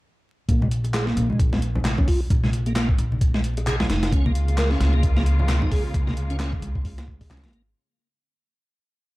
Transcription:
0.49 A#1 A#3, kick, closed hi-hat
0.62 G#3, high conga
0.71 closed hi-hat
0.84 closed hi-hat, high bongo
0.94 G#4, snare, clap, closed hi-hat
1.07 A#3, snare
1.17 A#1, closed hi-hat
1.30 G#3, high conga
1.40 kick, closed hi-hat
1.53 G#3, snare, low conga
1.62 closed hi-hat
1.75 low conga
1.85 snare, clap, closed hi-hat, high conga
1.98 C#4, kick, low conga
2.08 F4, kick, open hi-hat
2.30 A#1, kick, closed hi-hat
2.44 G#3, snare, high conga
2.53 closed hi-hat
2.66 A#3, closed hi-hat, high bongo
2.76 A#3, snare, clap, closed hi-hat
2.89 kick
2.98 A#1, closed hi-hat
3.12 high conga
3.21 kick, closed hi-hat
3.34 G#3, snare
3.44 closed hi-hat
3.57 closed hi-hat, high bongo
3.67 G#4, clap, closed hi-hat, high conga
3.80 G#3, snare, low conga
3.90 F1 D#4, snare, closed hi-hat
4.03 snare, closed hi-hat
4.12 C#2 C#3 G#3 A#3 C#4 F4, kick, closed hi-hat
4.26 A#3, high conga
4.35 closed hi-hat
4.48 closed hi-hat, high bongo
4.58 A#4, snare, clap, closed hi-hat
4.71 C#4, snare
4.81 C#2, snare, closed hi-hat
4.93 A#3, high conga
5.03 kick, closed hi-hat
5.16 A#3, snare, low conga
5.26 closed hi-hat
5.39 low conga
5.49 snare, clap, closed hi-hat, high conga
5.62 D#4, kick, low conga
5.71 G#4, kick, open hi-hat
5.94 C#2, kick, closed hi-hat
6.07 A#3, snare, high conga
6.17 closed hi-hat
6.30 C#4, closed hi-hat, high bongo
6.40 C#4, snare, clap, closed hi-hat
6.53 kick
6.62 C#2, closed hi-hat
6.75 kick, high conga
6.85 kick, open hi-hat
6.98 A#3, snare, closed hi-hat
7.08 kick
7.21 kick, open hi-hat, high bongo
7.30 C#4, snare, clap, closed hi-hat, high conga
7.37 snare, closed hi-hat
7.43 A#3, snare, closed hi-hat, low conga
7.48 snare, closed hi-hat
7.53 G#1 A#3, closed hi-hat

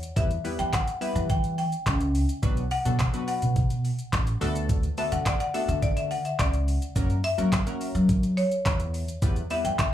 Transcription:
0.03 closed hi-hat, shaker
0.16 E2 G3 B3 E4 G4 B4 E5, kick, closed hi-hat, shaker
0.31 closed hi-hat, shaker
0.44 G3 B3 E4 G4 B4, open hi-hat, shaker
0.59 E3 G5, closed hi-hat, shaker
0.73 F#5, kick, snare, clap, closed hi-hat, shaker
0.88 closed hi-hat, shaker
1.01 G3 B3 E4 G4 B4 E5, open hi-hat, shaker
1.15 E3, closed hi-hat, shaker
1.30 G5, kick, closed hi-hat, shaker
1.44 closed hi-hat, shaker
1.58 G5, open hi-hat, shaker
1.72 closed hi-hat, shaker
1.86 C#2, kick, snare, clap, closed hi-hat, shaker
2.01 closed hi-hat, shaker
2.15 open hi-hat, shaker
2.29 closed hi-hat, shaker
2.42 B1 F#3 B3 D4 F#4 B4, kick, closed hi-hat, shaker
2.57 closed hi-hat, shaker
2.71 F#5, open hi-hat, shaker
2.85 B2 F#3 B3 D4 F#4 A4, closed hi-hat, shaker
2.99 kick, snare, clap, closed hi-hat, shaker
3.13 F#3 B3 D4 F#4 B4, closed hi-hat, shaker
3.28 F#5, open hi-hat, shaker
3.42 B2, closed hi-hat, shaker
3.56 kick, closed hi-hat, shaker
3.70 closed hi-hat, shaker
3.85 open hi-hat, shaker
3.99 closed hi-hat, shaker
4.13 A1, kick, snare, clap, closed hi-hat, shaker
4.27 closed hi-hat, shaker
4.41 D2 A3 B3 D4 F#4 A4, open hi-hat, shaker
4.56 closed hi-hat, shaker
4.69 kick, closed hi-hat, shaker
4.83 closed hi-hat, shaker
4.98 A3 B3 D4 F#4 A4 E5, open hi-hat, shaker
5.12 D3 F#5, closed hi-hat, shaker
5.26 D5, kick, snare, clap, closed hi-hat, shaker
5.40 F#5, closed hi-hat, shaker
5.54 A3 B3 D4 F#4 A4 E5, open hi-hat, shaker
5.68 D3 E5, closed hi-hat, shaker
5.82 D5, kick, closed hi-hat, shaker
5.97 E5, closed hi-hat, shaker
6.11 F#5, open hi-hat, shaker
6.25 E5, closed hi-hat, shaker
6.39 C#2 D5, kick, snare, clap, closed hi-hat, shaker
6.54 closed hi-hat, shaker
6.68 open hi-hat, shaker
6.82 closed hi-hat, shaker
6.96 F#2 F#3 A#3 C#4 F#4 A#4, kick, closed hi-hat, shaker
7.10 closed hi-hat, shaker
7.24 E5, open hi-hat, shaker
7.38 F#3 A#3 C#4 F#4 A#4, closed hi-hat, shaker
7.52 kick, snare, clap, closed hi-hat, shaker
7.66 F#3 A#3 C#4 F#4 A#4, closed hi-hat, shaker
7.81 open hi-hat, shaker
7.95 F#3, closed hi-hat, shaker
8.09 kick, closed hi-hat, shaker
8.23 closed hi-hat, shaker
8.37 C#5, open hi-hat, shaker
8.51 closed hi-hat, shaker
8.66 E2, kick, snare, clap, closed hi-hat, shaker
8.80 closed hi-hat, shaker
8.94 open hi-hat, shaker
9.08 closed hi-hat, shaker
9.22 E2 G3 B3 E4 G4 B4, kick, closed hi-hat, shaker
9.36 closed hi-hat, shaker
9.50 G3 B3 E4 G4 B4 E5, open hi-hat, shaker
9.64 E3 G5, closed hi-hat, shaker
9.79 E5, kick, snare, clap, closed hi-hat, shaker

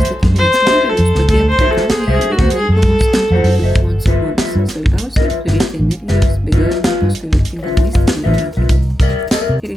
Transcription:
0.05 closed hi-hat
0.23 F#2, kick, snare
0.36 C5, closed hi-hat
0.54 snare
0.67 F#4 C5 E5, snare, closed hi-hat
0.89 A4
0.97 F2, closed hi-hat
1.15 C#2, snare
1.29 D2 A4, kick, closed hi-hat
1.50 C5
1.59 F#4 C5 E5, kick, closed hi-hat
1.70 A4
1.77 muted fingered electric bass stroke, snare
1.90 G#4, muted fingered electric bass stroke, snare, closed hi-hat
2.07 C2 F#4 C5 E5
2.12 G#4
2.21 closed hi-hat
2.32 F#4
2.38 D2 F#4 C5 F#5, kick, snare
2.50 G#4, closed hi-hat
2.69 F#2
2.74 A4
2.82 kick, closed hi-hat
3.01 kick
3.13 snare, closed hi-hat
3.30 F2 F#4 C5 F#5
3.44 F#2, open hi-hat
3.62 F#1 F#4 C5 E5
3.75 G1, kick, closed hi-hat
4.06 G1 F4 B4 E5, kick, closed hi-hat
4.38 F4 B4 E5, muted fingered electric bass stroke, snare, closed hi-hat
4.55 G2
4.68 snare, closed hi-hat
4.86 G1, kick
4.98 closed hi-hat
5.16 F4 B4 E5, kick, snare
5.30 muted fingered electric bass stroke, closed hi-hat
5.47 G1 F4 B4 E5, snare
5.60 snare, closed hi-hat
5.79 A1
5.91 closed hi-hat
6.08 F#1 F4 B4 E5, snare
6.22 G1, kick, closed hi-hat
6.52 G1 F4 B4 E5, kick, closed hi-hat
6.70 snare
6.83 F4 B4 F5, muted fingered electric bass stroke, snare, closed hi-hat
7.02 G2
7.15 closed hi-hat
7.33 G1, kick, snare
7.45 closed hi-hat
7.63 F4 B4 E5
7.77 muted fingered electric bass stroke, kick, closed hi-hat
7.93 G1 F4 B4 F5, kick
8.07 muted fingered electric bass stroke, snare, closed hi-hat
8.24 A1 F4 B4 E5
8.38 closed hi-hat
8.57 B1 F4 B4 E5
8.69 C2, kick, closed hi-hat, tambourine
9.00 C2 A#4 D5 E5, kick, closed hi-hat, tambourine
9.31 A#4 D5 E5, muted fingered electric bass stroke, snare, closed hi-hat, tambourine
9.49 C3

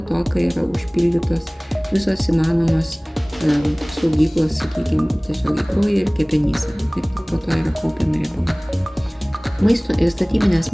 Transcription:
0.26 kick, closed hi-hat
0.39 closed hi-hat
0.50 closed hi-hat, open hi-hat
0.74 kick, snare, closed hi-hat
0.88 closed hi-hat
0.99 closed hi-hat, open hi-hat
1.12 closed hi-hat
1.23 kick, closed hi-hat
1.36 closed hi-hat
1.47 snare, closed hi-hat, open hi-hat
1.60 snare, closed hi-hat
1.71 kick, snare, closed hi-hat
1.84 snare, closed hi-hat
1.95 closed hi-hat, open hi-hat
2.09 closed hi-hat
2.20 kick, closed hi-hat
2.33 closed hi-hat
2.44 closed hi-hat, open hi-hat
2.68 kick, snare, closed hi-hat
2.81 closed hi-hat
2.92 closed hi-hat, open hi-hat
3.05 snare, closed hi-hat
3.16 kick, snare, closed hi-hat
3.30 snare, closed hi-hat
3.41 snare, closed hi-hat, open hi-hat
3.49 snare
3.54 snare, closed hi-hat
3.65 kick, snare, closed hi-hat
3.78 snare, closed hi-hat
3.81 snare
3.89 snare, closed hi-hat, open hi-hat
3.97 snare
4.02 closed hi-hat
4.13 E2, kick, closed hi-hat, crash
4.26 closed hi-hat
4.37 closed hi-hat, open hi-hat
4.51 D2
4.62 kick, snare, clap, closed hi-hat
4.75 closed hi-hat
4.86 E2, closed hi-hat, open hi-hat
4.99 closed hi-hat, high woodblock
5.10 E1, kick, closed hi-hat
5.23 closed hi-hat
5.34 B1, closed hi-hat, open hi-hat
5.47 clap, high woodblock
5.58 kick, snare, clap, closed hi-hat
5.72 E2, snare, closed hi-hat
5.83 closed hi-hat, open hi-hat
5.96 closed hi-hat
6.07 D2, kick, closed hi-hat
6.20 closed hi-hat
6.31 closed hi-hat, open hi-hat
6.44 A1
6.55 kick, snare, clap, closed hi-hat
6.68 closed hi-hat
6.79 D2, closed hi-hat, open hi-hat
6.93 snare, closed hi-hat, high woodblock
7.03 D1, kick, closed hi-hat
7.17 closed hi-hat, high woodblock
7.28 A1, closed hi-hat, open hi-hat
7.41 closed hi-hat
7.52 kick, snare, clap, closed hi-hat
7.65 D2, closed hi-hat
7.76 closed hi-hat, open hi-hat
7.89 closed hi-hat
8.00 F#2, kick, closed hi-hat
8.14 closed hi-hat
8.24 closed hi-hat, open hi-hat
8.38 E2
8.49 kick, snare, clap, closed hi-hat
8.62 closed hi-hat
8.73 F#2, closed hi-hat, open hi-hat
8.86 closed hi-hat, high woodblock
8.97 F#1, kick, closed hi-hat
9.10 closed hi-hat
9.21 C#2, closed hi-hat, open hi-hat
9.34 clap, high woodblock
9.45 kick, snare, clap, closed hi-hat
9.59 F#2, snare, closed hi-hat
9.70 closed hi-hat, open hi-hat
9.83 closed hi-hat
9.94 F2, kick, closed hi-hat
10.07 closed hi-hat
10.18 closed hi-hat, open hi-hat
10.31 C2
10.42 kick, snare, clap, closed hi-hat
10.55 closed hi-hat

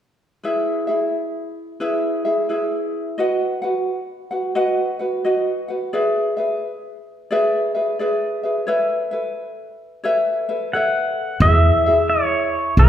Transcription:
0.43 E4 G#4 B4 E5
0.87 E4 G#4 E5
1.80 E4 G#4 B4 E5
2.25 E4 G#4 E5
2.49 E4 G#4 B4 E5
3.18 F#4 B4 D#5 F#5
3.62 F#4 B4 F#5
4.31 F#4 B4 F#5
4.55 F#4 B4 D#5 F#5
4.99 F#4 B4 F#5
5.25 F#4 B4 D#5 F#5
5.68 F#4 B4 F#5
5.93 G#4 B4 D5 E5
6.37 G#4 B4 E5
7.31 G#4 B4 D5 E5
7.75 G#4 B4 E5
7.99 G#4 B4 D5 E5
8.43 G#4 B4 E5
8.67 A4 B4 C#5 E5
9.11 A4 B4 E5
10.04 A4 B4 C#5 E5
10.49 A4 B4 E5
10.73 A4 B4 C#5 E5 F#5
11.40 E2 E4 G#4 B4 E5
11.86 E4 G#4 E5
12.10 C#5
12.77 B1 E4 G#4 B4 E5

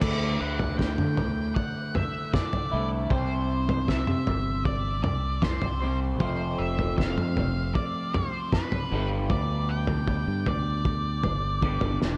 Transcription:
0.00 D2 A2 D3 A3 E4 D5, kick, floor tom, crash
0.41 D2 F#5
0.59 floor tom
0.78 D2 G5, kick, snare
0.98 D3, mid tom
1.17 D2, floor tom
1.55 F#5, kick
1.95 E5, floor tom, mid tom
2.33 D5, kick, snare, mid tom
2.53 floor tom
2.71 C2 D2 A2 D3 A3 E4
3.09 C2 C3 G3 C4 G4 C5, kick, floor tom
3.69 floor tom
3.88 E5, kick, snare
4.07 C3, mid tom
4.27 G1, floor tom
4.65 D5, kick
5.04 C2 D5, floor tom, mid tom
5.42 C5, kick, snare, mid tom
5.62 C2, floor tom
5.81 G3 C4 G4 C5
5.85 C3
6.19 F1 F2 C3 F3 A3 C4 F4 C5, kick, floor tom
6.58 F1 E5
6.79 floor tom
6.98 F1 F5, kick, snare
7.17 F2, mid tom
7.36 F1, floor tom
7.75 D5, kick
8.14 C5, floor tom, mid tom
8.52 B4, kick, snare, mid tom
8.72 floor tom
8.90 G1 G2 D3 G3 B3 D4
8.94 G4
9.30 D2 D5, kick, floor tom
9.69 G5
9.87 floor tom
10.08 kick
10.27 G2
10.46 D2 D5, floor tom
10.85 kick
11.24 G1, floor tom
11.61 G2 D3 G3 B3 D4, kick
11.65 G4
11.81 G1, floor tom
12.02 E1, snare

